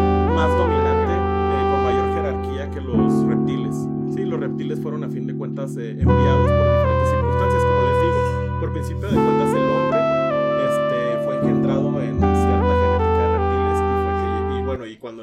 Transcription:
0.00 2.91 E2 medium
0.00 2.92 G3 medium
0.00 2.93 B3 medium
0.00 2.94 D4 medium
0.00 0.11 F#4 soft
0.00 0.30 G4 loud
0.00 0.10 C5 medium
0.00 2.94 F#5 medium
0.29 0.69 B4 medium
0.67 1.07 A4 medium
1.06 2.59 G4 medium
2.93 5.99 D3 medium
2.93 6.00 A3 medium
2.93 6.00 C4 medium
2.97 6.01 E4 medium
2.97 6.02 F#4 medium
6.01 9.07 E2 medium
6.01 9.09 B2 medium
6.01 6.12 F#3 soft
6.05 9.11 G3 medium
6.05 9.09 D4 medium
6.05 9.10 F#4 medium
6.05 6.48 B4 loud
6.46 6.86 D5 medium
6.84 7.22 C5 medium
7.22 8.72 B4 loud
9.10 11.39 D3 medium
9.10 11.39 A3 medium
9.10 11.40 C4 medium
9.14 11.41 E4 medium
9.14 11.41 F#4 medium
9.14 9.55 A4 medium
9.54 9.91 C5 medium
9.92 10.32 E5 medium
10.31 11.45 D5 medium
11.42 12.20 D3 medium
11.42 12.20 A3 medium
11.42 12.21 C4 medium
11.42 12.21 E4 medium
11.42 12.22 F#4 medium
12.17 14.76 E2 medium
12.17 14.76 G3 medium
12.17 14.76 B3 medium
12.22 14.76 D4 medium
12.22 12.63 G4 loud
12.22 14.76 F#5 medium
12.62 12.99 B4 medium
12.99 13.40 A4 medium
13.38 14.76 G4 medium

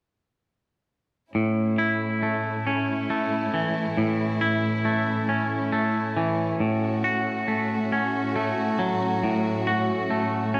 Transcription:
1.33 6.56 A2 soft
1.33 3.97 A2 soft
1.33 6.56 A3 soft
1.33 10.60 C#4 soft
1.33 6.55 E4 soft
1.78 3.97 E4 soft
2.23 3.10 A3 soft
2.67 5.28 C#4 soft
3.10 4.85 A3 soft
3.54 5.73 E3 soft
3.97 6.60 A2 soft
4.41 6.60 E4 soft
4.85 5.72 A3 soft
5.29 7.92 C#4 soft
5.72 7.47 A3 soft
6.17 6.60 E3 soft
6.60 9.23 A2 soft
6.60 10.60 A2 medium
6.60 10.60 A3 soft
6.60 10.60 F#4 medium
7.04 9.24 F#4 soft
7.48 8.35 A3 soft
7.92 10.54 C#4 soft
8.36 10.10 A3 soft
8.79 10.60 F#3 soft
9.24 10.60 A2 soft
9.67 10.60 F#4 soft
10.11 10.60 A3 soft
10.54 10.60 C#4 soft

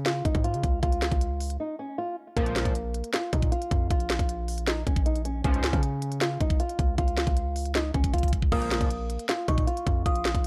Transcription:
0.00 0.22 C#3 loud
0.06 0.23 F4 medium
0.06 snare loud
0.06 closed hi-hat medium
0.25 0.34 C2 loud
0.25 0.42 D#4 medium
0.25 kick loud
0.25 closed hi-hat medium
0.35 0.55 G#2 loud
0.35 kick loud
0.35 closed hi-hat medium
0.44 0.80 F4 medium
0.44 closed hi-hat medium
0.54 0.63 C#3 loud
0.54 closed hi-hat medium
0.63 0.82 C#2 loud
0.63 kick loud
0.63 closed hi-hat medium
0.83 1.10 C#2 loud
0.83 1.56 F4 loud
0.83 kick loud
0.83 closed hi-hat medium
0.92 closed hi-hat medium
1.02 snare loud
1.02 closed hi-hat medium
1.12 1.58 C#2 loud
1.12 kick loud
1.12 closed hi-hat medium
1.21 closed hi-hat medium
1.40 open hi-hat medium
1.50 closed hi-hat medium
1.60 1.77 D#4 medium
1.79 1.96 C#4 medium
1.98 2.15 F4 medium
2.36 2.64 A#1 loud
2.36 2.73 C#2 loud
2.36 2.73 A#2 loud
2.36 2.73 F3 loud
2.36 3.09 A#3 loud
2.36 kick loud
2.36 closed hi-hat medium
2.46 closed hi-hat medium
2.56 snare loud
2.56 closed hi-hat medium
2.65 3.02 A#1 loud
2.65 kick loud
2.65 closed hi-hat medium
2.75 closed hi-hat medium
2.94 closed hi-hat medium
3.04 closed hi-hat medium
3.13 3.31 F4 medium
3.13 snare loud
3.13 closed hi-hat medium
3.33 3.51 A#2 loud
3.33 3.50 D#4 medium
3.33 kick loud
3.33 closed hi-hat medium
3.42 kick loud
3.42 closed hi-hat medium
3.52 3.88 F4 medium
3.52 closed hi-hat medium
3.62 closed hi-hat medium
3.71 3.90 F2 loud
3.71 kick loud
3.71 closed hi-hat medium
3.90 4.18 A#1 loud
3.90 4.63 F4 loud
3.90 kick loud
3.90 closed hi-hat medium
4.00 closed hi-hat medium
4.10 snare loud
4.10 closed hi-hat medium
4.19 4.84 A#1 loud
4.19 kick loud
4.19 closed hi-hat medium
4.29 closed hi-hat medium
4.48 open hi-hat medium
4.58 closed hi-hat medium
4.67 4.84 D#4 medium
4.67 snare loud
4.67 closed hi-hat medium
4.87 5.42 A#1 loud
4.87 5.04 C#4 medium
4.87 kick loud
4.87 closed hi-hat medium
4.96 kick loud
4.96 closed hi-hat medium
5.06 5.23 D#4 medium
5.06 closed hi-hat medium
5.15 closed hi-hat medium
5.25 5.42 C#4 medium
5.25 closed hi-hat medium
5.44 5.72 C#2 loud
5.44 5.81 C#2 loud
5.44 5.81 G#2 loud
5.44 5.81 F3 loud
5.44 6.17 C#4 loud
5.44 kick loud
5.44 closed hi-hat medium
5.54 closed hi-hat medium
5.64 snare loud
5.64 closed hi-hat medium
5.73 6.38 C#3 loud
5.73 kick loud
5.73 closed hi-hat medium
5.83 closed hi-hat medium
6.02 closed hi-hat medium
6.12 closed hi-hat medium
6.21 6.38 F4 medium
6.21 snare loud
6.21 closed hi-hat medium
6.40 6.59 C2 loud
6.40 6.57 D#4 medium
6.40 kick loud
6.40 closed hi-hat medium
6.50 kick loud
6.50 closed hi-hat medium
6.60 6.96 F4 medium
6.60 closed hi-hat medium
6.69 closed hi-hat medium
6.79 6.97 C#2 loud
6.79 kick loud
6.79 closed hi-hat medium
6.98 7.26 C#2 loud
6.98 7.71 F4 loud
6.98 kick loud
6.98 closed hi-hat medium
7.08 closed hi-hat medium
7.17 snare loud
7.17 closed hi-hat medium
7.27 7.92 C#2 loud
7.27 kick loud
7.27 closed hi-hat medium
7.37 closed hi-hat medium
7.56 open hi-hat medium
7.65 closed hi-hat medium
7.75 7.92 D#4 medium
7.75 snare loud
7.75 closed hi-hat medium
7.94 8.50 C#2 loud
7.94 8.11 C#4 medium
7.94 kick medium
7.94 closed hi-hat medium
8.04 kick loud
8.04 closed hi-hat medium
8.13 8.30 F4 medium
8.13 kick medium
8.13 closed hi-hat medium
8.18 closed hi-hat medium
8.23 kick medium
8.23 closed hi-hat medium
8.28 closed hi-hat medium
8.33 kick loud
8.33 closed hi-hat medium
8.42 kick loud
8.52 8.80 A#1 loud
8.52 8.89 C#2 medium
8.52 8.89 A#2 loud
8.52 8.89 F3 loud
8.52 9.25 A#3 loud
8.52 8.88 D#6 loud
8.52 kick loud
8.52 crash medium
8.62 closed hi-hat medium
8.71 snare loud
8.71 closed hi-hat medium
8.81 9.18 A#1 loud
8.81 kick loud
8.81 closed hi-hat medium
8.90 closed hi-hat medium
9.10 closed hi-hat medium
9.19 closed hi-hat medium
9.29 9.46 F4 medium
9.29 snare loud
9.29 closed hi-hat medium
9.48 9.67 A#2 loud
9.48 9.65 D#4 medium
9.48 10.02 C#6 medium
9.48 kick loud
9.48 closed hi-hat medium
9.58 kick loud
9.58 closed hi-hat medium
9.67 10.03 F4 medium
9.67 closed hi-hat medium
9.77 closed hi-hat medium
9.87 10.05 F2 loud
9.87 kick loud
9.87 closed hi-hat medium
10.06 10.34 A#1 loud
10.06 10.47 F4 loud
10.06 10.42 D#6 loud
10.06 kick loud
10.06 closed hi-hat medium
10.15 closed hi-hat medium
10.25 snare loud
10.25 closed hi-hat medium
10.35 10.47 A#1 loud
10.35 kick loud
10.35 closed hi-hat medium

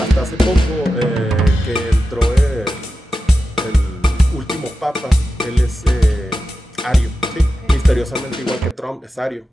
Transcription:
0.11 kick medium
0.11 ride bell medium
0.40 kick medium
0.40 snare loud
0.40 ride bell medium
0.56 kick loud
0.56 snare medium
0.86 high tom medium
1.01 mid tom medium
1.16 mid tom medium
1.31 floor tom medium
1.39 floor tom medium
1.47 kick loud
1.47 crash medium
1.76 cross-stick medium
1.76 closed hi-hat soft
1.92 kick medium
1.92 closed hi-hat medium
2.21 kick medium
2.21 cross-stick medium
2.21 closed hi-hat medium
2.37 kick loud
2.37 closed hi-hat medium
2.67 cross-stick medium
2.67 closed hi-hat medium
2.83 closed hi-hat medium
3.12 cross-stick medium
3.12 closed hi-hat soft
3.29 kick medium
3.29 closed hi-hat medium
3.58 cross-stick loud
3.58 closed hi-hat medium
3.75 kick medium
3.75 closed hi-hat medium
4.04 kick medium
4.04 cross-stick medium
4.04 closed hi-hat medium
4.19 kick loud
4.19 closed hi-hat medium
4.50 cross-stick medium
4.50 closed hi-hat medium
4.66 closed hi-hat medium
4.95 cross-stick medium
4.95 closed hi-hat soft
5.12 kick loud
5.12 closed hi-hat medium
5.40 cross-stick medium
5.40 closed hi-hat medium
5.57 kick medium
5.57 closed hi-hat medium
5.86 kick medium
5.86 cross-stick medium
5.86 closed hi-hat medium
6.02 kick medium
6.02 closed hi-hat medium
6.32 cross-stick medium
6.32 closed hi-hat medium
6.49 closed hi-hat medium
6.78 cross-stick medium
6.78 closed hi-hat medium
6.94 kick loud
6.94 closed hi-hat medium
7.23 cross-stick loud
7.23 closed hi-hat medium
7.40 kick medium
7.40 closed hi-hat medium
7.69 kick medium
7.69 cross-stick medium
7.69 closed hi-hat medium
7.85 kick loud
7.85 closed hi-hat medium
8.15 cross-stick medium
8.15 closed hi-hat medium
8.32 snare soft
8.47 snare medium
8.62 floor tom medium

